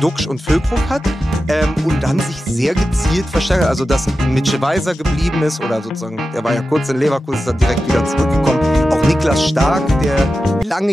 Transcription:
Already playing: clean electric guitar C#3 F3 G#3 G#4
0.08 shekere
0.19 clean electric guitar D#3, closed hi-hat, high conga, claves, shekere
0.37 shekere
0.47 fingered electric bass C#2, clean electric guitar F3 G#3 C4 G#4, kick, snare, closed hi-hat, claves, shekere
0.64 clean electric guitar G#3 C4 G#4, kick, closed hi-hat, shekere
0.76 fingered electric bass D#2, clean electric guitar D#3 A#3 C#4 G4, muted clean electric guitar stroke, kick, closed hi-hat, shekere
0.93 shekere
1.04 clean electric guitar D#3 G3 A#3 C#4 G4, muted fingered electric bass stroke, kick, snare, closed hi-hat, claves, shekere
1.20 fingered electric bass D#2, clean electric guitar A#3 C#4 G4, kick, shekere
1.33 clean electric guitar F3, closed hi-hat, high conga, shekere
1.48 high conga, claves, shekere
1.61 clean electric guitar D#3 A#3 C#4 G4, kick, closed hi-hat, high conga, shekere
1.76 fingered electric bass D#3, snare, closed hi-hat, shekere
1.89 fingered electric bass C#2, clean electric guitar C3 F3 G#3 C4, muted clean electric guitar stroke, closed hi-hat, claves, shekere
2.06 fingered electric bass C#3, snare, high conga, shekere
2.18 clean electric guitar C#3 F3 G#3 C4 G#4, snare, closed hi-hat, high conga, shekere
2.35 muted fingered electric bass stroke, shekere
2.46 fingered electric bass A#2, closed hi-hat, high conga, claves, shekere
2.64 muted fingered electric bass stroke, snare, shekere
2.75 fingered electric bass A#1, clean electric guitar F3 G#3 C4 G#4, kick, closed hi-hat, high conga, claves, shekere
2.92 clean electric guitar G#3 C4 G#4, kick, closed hi-hat, shekere
3.05 fingered electric bass D#2, clean electric guitar D#3 A#3 C#4 G4, kick, closed hi-hat, shekere
3.22 shekere
3.33 clean electric guitar D#3 G3 A#3 C#4 G4, kick, snare, closed hi-hat, claves, shekere
3.50 fingered electric bass D#2, kick, snare, closed hi-hat, shekere
3.61 clean electric guitar F3, snare, closed hi-hat, high conga, shekere
3.77 high conga, claves, shekere
3.90 clean electric guitar D#3 A#3 C#4 G4, muted clean electric guitar stroke, muted fingered electric bass stroke, kick, open hi-hat, high conga, shekere
4.06 fingered electric bass C#2, snare, closed hi-hat, shekere
4.19 fingered electric bass C#2, clean electric guitar C3 F3 G#3 C4 G#4, closed hi-hat, claves, shekere
4.34 fingered electric bass C#3, high conga, shekere
4.47 clean electric guitar C#3 F3 G#3 C4 G#4, snare, closed hi-hat, high conga, shekere
4.64 shekere
4.76 clean electric guitar D#3, closed hi-hat, high conga, claves, shekere
4.93 shekere
5.05 fingered electric bass C#2, clean electric guitar F3 G#3 C4 G#4, kick, closed hi-hat, high conga, claves, shekere
5.19 clean electric guitar G#3 C4 G#4, kick, closed hi-hat, shekere
5.32 clean electric guitar D#3 A#3 C#4 G4
5.61 clean electric guitar G3 A#3 C#4 G4
5.90 clean electric guitar F3
6.18 clean electric guitar D#3 A#3 C#4 G4
6.46 clean electric guitar C3 G#3 C4 F4
6.75 clean electric guitar C#3 G#3 F4
7.04 clean electric guitar D#3, snare
7.32 clean electric guitar F3 G#3 C4 F4, mid tom
7.49 floor tom
7.61 fingered electric bass D#2, tenor saxophone A#2, clean electric guitar D#3 F3 A#3 C#4 G4, tine electric piano F3 A#3 D#4 G4, trombone A#3, kick, crash, shekere
7.77 closed hi-hat, high conga, shekere
7.89 fingered electric bass D#2, tenor saxophone C#3, clean electric guitar F3 G3 A#3 C#4 G4, trombone C#4, snare, closed hi-hat, claves, shekere
8.04 clean electric guitar A#3 C#4 G4, closed hi-hat, shekere
8.17 fingered electric bass D#2, clean electric guitar F3, closed hi-hat, shekere
8.33 fingered electric bass D#3, kick, high conga, claves, shekere
8.46 clean electric guitar D#3 F3 A#3 C#4 G4, tenor saxophone D#3, trombone D#4, closed hi-hat, high conga, low conga, shekere
8.61 fingered electric bass D#2, tine electric piano F3 A#3 D#4 G4, snare, closed hi-hat, shekere
8.74 clean electric guitar C3, kick, closed hi-hat, claves, shekere
8.91 closed hi-hat, shekere
9.02 fingered electric bass D#2, clean electric guitar C#3 F3 A#3 C#4 G4, snare, closed hi-hat, high conga, shekere
9.19 closed hi-hat, shekere
9.31 clean electric guitar D#3, tenor saxophone D#3, tine electric piano F3 A#3 D#4 G4, trombone D#4, snare, closed hi-hat, high conga, claves, shekere
9.46 fingered electric bass D#3, closed hi-hat, shekere
9.59 tenor saxophone C#3, clean electric guitar F3 A#3 C#4 G4, tine electric piano F3 A#3 D#4 G4, trombone C#4, kick, closed hi-hat, low conga, claves, shekere
9.75 snare, closed hi-hat, high conga, shekere
9.88 fingered electric bass C#2, tenor saxophone C3, clean electric guitar D#3, trombone C4, kick, closed hi-hat, shekere
10.04 clean electric guitar A#3 C#4 G4, snare, high conga, shekere
10.16 fingered electric bass D#2, clean electric guitar F3 G3 A#3 C#4 G4, tine electric piano F3 A#3 D#4 G4, trombone A#3, kick, snare, closed hi-hat, claves, shekere
10.21 tenor saxophone A#2
10.34 closed hi-hat, shekere
10.44 fingered electric bass G2, clean electric guitar F3, closed hi-hat, shekere

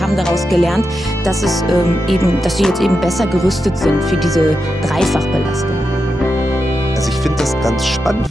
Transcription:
Already playing: fingered electric bass D2, upright piano D3 D4 F4 A4 C5, tonewheel organ F3 C4 D4 A4, saxophone section C4 F4 C5
0.24 upright piano D4 F4 A4 D5, saxophone section C5, clap
0.66 saxophone section A4
1.05 fingered electric bass G#1, saxophone section A4
1.43 fingered electric bass A1, upright piano A2 C4 E4 G4 A4, tonewheel organ E3 A3 C4 G4, saxophone section C4 E4 G4
1.85 saxophone section A4
2.25 saxophone section B4
2.61 fingered electric bass C2, upright piano C3 A3 C4 F4, tonewheel organ F3 A3 C4 G#4
2.65 saxophone section C4 A4, upright piano G4, clap
2.69 saxophone section F4, tonewheel organ A4, upright piano A4
3.44 fingered electric bass F#1
3.81 fingered electric bass G1, upright piano G2 G3 C4 E4 G4, tonewheel organ E3 G3 C4 G4, saxophone section G4
3.87 saxophone section C4 E4
4.64 saxophone section B4
4.99 fingered electric bass G1, upright piano G2 B3 D4 F4, tonewheel organ F3 B3 D4 G4, clap
5.03 upright piano G4, saxophone section B4
5.07 saxophone section D4 F4
5.45 saxophone section G4
5.81 fingered electric bass B1, saxophone section G4
6.19 fingered electric bass C2, upright piano C3 G3 C4 E4, tonewheel organ E3 G3 C4 G4, saxophone section C5
6.23 saxophone section E4 G4, upright piano G4
6.61 saxophone section B4
7.04 saxophone section D5
7.37 upright piano G3 C4 E4 A4, clap
7.43 saxophone section E4 G4 C5
8.20 fingered electric bass B1

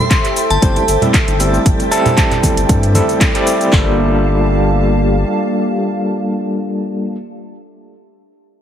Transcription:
Already playing: analog synth pad G4 C5 E5 G5, ambient pad A4 E5 A5 C6, string machine G5 A6
0.00 synth bell C6
0.11 kick, clap, closed hi-hat, shaker
0.25 clap, closed hi-hat, shaker
0.36 open hi-hat, shaker
0.50 analog synth bass G1, synth bell A5, closed hi-hat, shaker
0.62 analog synth bass G1, tine electric piano G3 A3 C4 E4 C5, kick, closed hi-hat, shaker
0.76 closed hi-hat, muted conga, high conga, shaker
0.88 analog synth bass G1, open hi-hat, shaker
1.02 tine electric piano G3 A3 C4 E4 A4, closed hi-hat, low conga, shaker
1.14 kick, clap, closed hi-hat, shaker
1.28 analog synth bass G1, closed hi-hat, muted conga, shaker
1.40 tine electric piano G3 A3 C4 E4 A4, open hi-hat, shaker
1.54 shaker
1.66 analog synth bass G1, kick, closed hi-hat, shaker
1.80 closed hi-hat, muted conga, shaker
1.91 tine electric piano G3 A3 C4 E4 A4, synth bell A5, open hi-hat, shaker
2.06 closed hi-hat, low conga, shaker
2.17 kick, clap, closed hi-hat, shaker
2.32 clap, closed hi-hat, low conga, shaker
2.43 kick, open hi-hat, high conga, shaker
2.57 analog synth bass G1, closed hi-hat, shaker
2.69 analog synth bass G2, kick, closed hi-hat, shaker
2.83 closed hi-hat, shaker
2.95 tine electric piano G3 A3 C4 E4 A4, open hi-hat, muted conga, high conga, shaker
3.09 closed hi-hat, shaker
3.21 kick, clap, closed hi-hat, shaker
3.35 tine electric piano G3 A3 C4 E4 D5, clap, closed hi-hat, shaker
3.47 open hi-hat, shaker
3.61 closed hi-hat, shaker
3.72 analog synth bass G1, tine electric piano G3 A#3 D4 F4, analog synth pad A#3 G4 F5 A5, ambient pad G4, kick, clap
3.81 ambient pad D5
3.89 ambient pad A5

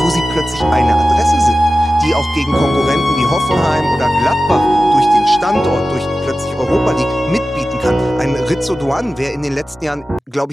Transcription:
Already playing: grand piano B1 D#4 F#4 B4, violin B5
0.60 grand piano D#2 D#4 F#4 C5, violin G#5
2.03 violin C6
2.50 grand piano C#2 B3 E4 C#5, violin C#6
3.49 grand piano F#1 A#3 F#4 C#5, violin A#5
4.49 grand piano G#1 D#4 F#4 B4, violin G#5
5.55 grand piano F#1 E4 F#4 A#4, violin C#5
6.66 grand piano B1 D#4 F#4 B4, violin C#5
7.82 grand piano B1 D#4 F#4 B4, violin B4
10.09 grand piano G#1

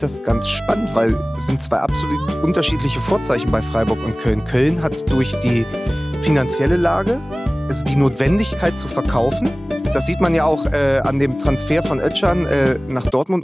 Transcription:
Already playing: fingered electric bass D2, steel-string acoustic guitar D3 G3 B3 G4
0.14 steel-string acoustic guitar B3 G4, snare
0.29 fingered electric bass G1, steel-string acoustic guitar G2, harmonica D5, kick, snare
0.53 harmonica E5, snare
0.69 steel-string acoustic guitar D3 G3 B3 G4, snare, hi-hat pedal
0.93 harmonica E5, snare
1.08 fingered electric bass D2, steel-string acoustic guitar B2, harmonica D5, kick, snare
1.33 harmonica B4, snare
1.49 steel-string acoustic guitar C3, snare, hi-hat pedal
1.73 snare
1.88 fingered electric bass D2, steel-string acoustic guitar D3, harmonica B4, kick, snare
2.13 harmonica D5, snare
2.28 steel-string acoustic guitar D3 A3 D4 F#4, snare, hi-hat pedal
2.53 harmonica D5, snare
2.61 snare
2.68 fingered electric bass A1, steel-string acoustic guitar A2, harmonica B4, kick, snare
2.93 snare
3.07 steel-string acoustic guitar D3 A3 D4 F#4, harmonica A4, snare, hi-hat pedal
3.32 steel-string acoustic guitar D4 F#4, harmonica F#4, snare
3.40 snare
3.48 fingered electric bass D2, steel-string acoustic guitar D3, kick, snare
3.72 snare
3.87 steel-string acoustic guitar D3 A3 D4 F#4, snare, hi-hat pedal
4.12 snare
4.27 fingered electric bass A1, steel-string acoustic guitar A2, kick, snare
4.52 snare
4.68 steel-string acoustic guitar D3 A3 D4 F#4, snare, hi-hat pedal
4.92 snare
5.07 fingered electric bass G1, steel-string acoustic guitar G2 B4, kick, snare, crash
5.32 steel-string acoustic guitar D5, snare
5.47 steel-string acoustic guitar D3 G3 B3 G4 D5, snare, hi-hat pedal
5.71 steel-string acoustic guitar B3 G4 D5, snare
5.86 fingered electric bass D2, steel-string acoustic guitar D3 B4, kick, snare
6.11 steel-string acoustic guitar A4, snare
6.26 steel-string acoustic guitar D3 G3 B3 G4 A4, snare, hi-hat pedal
6.50 steel-string acoustic guitar B3 G4 B4, snare
6.59 snare
6.67 fingered electric bass G1, steel-string acoustic guitar G2 B4, kick, snare
6.91 snare
7.05 steel-string acoustic guitar D3 G3 B3 G4, snare, hi-hat pedal
7.30 steel-string acoustic guitar B3 G4, harmonica E5, snare
7.39 snare
7.46 fingered electric bass D2, steel-string acoustic guitar D3, harmonica D5, kick, snare
7.70 harmonica E5, snare
7.85 steel-string acoustic guitar D3 G3 B3 G4, harmonica G5, snare, hi-hat pedal
8.09 steel-string acoustic guitar B3 G4, snare
8.25 fingered electric bass C2, steel-string acoustic guitar C3 C5, kick, snare
8.49 steel-string acoustic guitar D5, snare
8.65 steel-string acoustic guitar E3 G3 D4 E4, snare, hi-hat pedal
8.89 steel-string acoustic guitar D4 E4 D5, snare
9.05 fingered electric bass G1, steel-string acoustic guitar G2 C5, kick, snare
9.30 steel-string acoustic guitar E5, snare
9.44 steel-string acoustic guitar E3 G3 D4 E4 D5, snare, hi-hat pedal
9.68 steel-string acoustic guitar D4 E4 D5, snare
9.77 snare
9.84 fingered electric bass C2, steel-string acoustic guitar C3 E5, kick, snare
10.08 snare
10.24 steel-string acoustic guitar E3 G3 D4 E4, snare, hi-hat pedal
10.49 steel-string acoustic guitar D4 E4, snare
10.57 snare
10.65 fingered electric bass G1, steel-string acoustic guitar G2, kick, snare
10.89 snare
11.05 steel-string acoustic guitar E3 G3 D4 E4, snare, hi-hat pedal
11.29 steel-string acoustic guitar D4 E4, snare
11.37 snare
11.45 fingered electric bass G1, steel-string acoustic guitar G2 D5, kick, snare
11.69 steel-string acoustic guitar E5, snare
11.84 steel-string acoustic guitar D3 G3 B3 G4 E5, snare, hi-hat pedal
12.07 steel-string acoustic guitar B3 G4 E5, snare
12.25 fingered electric bass D2, steel-string acoustic guitar D3 D5, kick, snare
12.49 steel-string acoustic guitar B4, snare
12.64 steel-string acoustic guitar D3 G3 B3 G4, snare, hi-hat pedal
12.89 snare
12.97 snare
13.05 fingered electric bass G1, steel-string acoustic guitar G2 D5, kick, snare

